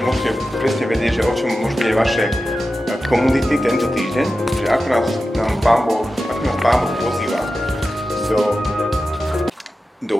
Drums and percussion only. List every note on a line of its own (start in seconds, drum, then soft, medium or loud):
0.12 kick loud
0.12 closed hi-hat medium
0.40 closed hi-hat medium
0.68 snare loud
0.68 closed hi-hat medium
0.94 kick loud
0.94 closed hi-hat medium
1.08 kick loud
1.22 kick loud
1.22 closed hi-hat loud
1.22 shaker medium
1.36 shaker medium
1.50 closed hi-hat medium
1.50 shaker medium
1.64 shaker medium
1.77 snare loud
1.77 closed hi-hat loud
1.77 shaker medium
1.92 shaker medium
2.04 kick medium
2.04 closed hi-hat medium
2.19 shaker soft
2.32 kick loud
2.32 closed hi-hat medium
2.32 shaker medium
2.46 shaker medium
2.60 closed hi-hat medium
2.74 shaker medium
2.87 snare loud
2.87 closed hi-hat medium
2.87 shaker medium
3.01 shaker medium
3.15 closed hi-hat medium
3.29 kick loud
3.29 shaker medium
3.42 kick loud
3.42 closed hi-hat loud
3.42 shaker medium
3.56 shaker medium
3.69 closed hi-hat medium
3.69 shaker medium
3.83 shaker medium
3.97 snare loud
3.97 closed hi-hat loud
3.97 shaker medium
4.11 shaker medium
4.24 closed hi-hat medium
4.38 shaker soft
4.52 kick loud
4.52 closed hi-hat medium
4.52 shaker medium
4.66 shaker medium
4.80 closed hi-hat medium
4.93 shaker medium
5.07 snare loud
5.07 closed hi-hat medium
5.07 shaker medium
5.21 shaker medium
5.35 kick medium
5.35 closed hi-hat medium
5.49 kick loud
5.49 shaker medium
5.62 kick loud
5.62 closed hi-hat loud
5.62 shaker medium
5.76 shaker medium
5.90 closed hi-hat medium
5.90 shaker medium
6.03 shaker medium
6.18 snare loud
6.18 closed hi-hat loud
6.18 shaker medium
6.32 shaker medium
6.44 kick medium
6.44 closed hi-hat medium
6.59 shaker medium
6.72 kick loud
6.72 closed hi-hat medium
6.72 shaker medium
6.86 shaker medium
7.00 closed hi-hat medium
7.14 shaker medium
7.28 snare loud
7.28 closed hi-hat medium
7.28 shaker medium
7.41 shaker medium
7.55 closed hi-hat medium
7.69 kick loud
7.69 shaker medium
7.82 kick loud
7.82 closed hi-hat loud
7.82 shaker medium
7.97 shaker medium
8.10 closed hi-hat medium
8.10 shaker medium
8.24 shaker medium
8.38 snare loud
8.38 closed hi-hat medium
8.38 shaker medium
8.52 shaker medium
8.65 kick loud
8.65 closed hi-hat medium
8.79 shaker soft
8.93 kick loud
8.93 closed hi-hat loud
8.93 shaker medium
9.06 shaker medium
9.20 closed hi-hat medium
9.34 shaker medium